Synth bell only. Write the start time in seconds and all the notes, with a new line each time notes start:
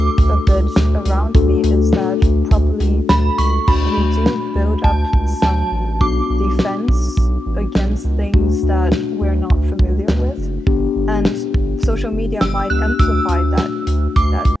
Already playing: D6
3.09 B5
3.38 C#6
3.68 B5
4.84 A5
5.42 A5
6.01 D6
12.41 E6
12.70 F#6
12.99 E6
14.16 D6